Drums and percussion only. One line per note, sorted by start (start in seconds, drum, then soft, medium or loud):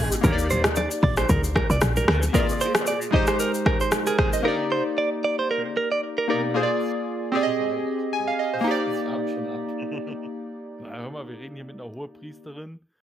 0.12 shaker loud
0.24 kick loud
0.24 low conga medium
0.24 shaker medium
0.38 shaker medium
0.50 low conga medium
0.50 shaker medium
0.64 cross-stick loud
0.64 low bongo medium
0.64 shaker medium
0.76 high bongo medium
0.76 shaker medium
0.91 shaker medium
1.03 kick loud
1.17 cross-stick medium
1.17 high bongo medium
1.17 shaker medium
1.29 kick loud
1.29 low conga medium
1.29 shaker medium
1.44 shaker medium
1.56 kick medium
1.56 cross-stick medium
1.56 low bongo medium
1.70 shaker soft
1.81 cross-stick medium
1.81 high bongo medium
1.81 shaker medium
1.96 low bongo medium
1.96 shaker medium
2.08 cross-stick loud
2.23 high bongo soft
2.23 shaker medium
2.34 kick loud
2.34 shaker medium
2.49 shaker soft
2.61 shaker medium
2.75 cross-stick loud
2.75 shaker medium
2.86 shaker medium
3.01 shaker medium
3.13 kick loud
3.27 cross-stick medium
3.27 shaker medium
3.40 shaker medium
3.54 shaker medium
3.66 kick medium
3.66 cross-stick medium
3.80 shaker soft
3.92 cross-stick medium
3.92 shaker medium
4.07 shaker medium
4.19 kick medium
4.19 cross-stick medium
4.33 shaker medium